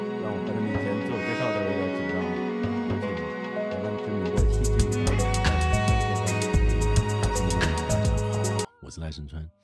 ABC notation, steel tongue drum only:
X:1
M:4/4
L:1/16
Q:"Swing 16ths" 1/4=111
K:G#m
V:1 name="Steel tongue drum"
G F G4 B z3 d B G2 F G- | G F G4 B z3 d B G2 F G | z F G4 B z3 d B G2 F G- | G F G4 B z3 d B G2 F G |]